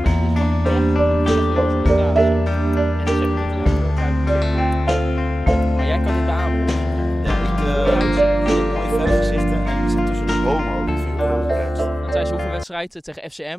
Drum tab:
RD |xxx-x-|x-x-x-|xxx-x-|x-x-x-|
SD |----o-|----o-|----o-|----o-|
BD |o-----|o-----|o-----|o-----|

RD |xxx-x-|x-x-x-|------|
SD |----o-|----o-|------|
BD |o-----|o-----|------|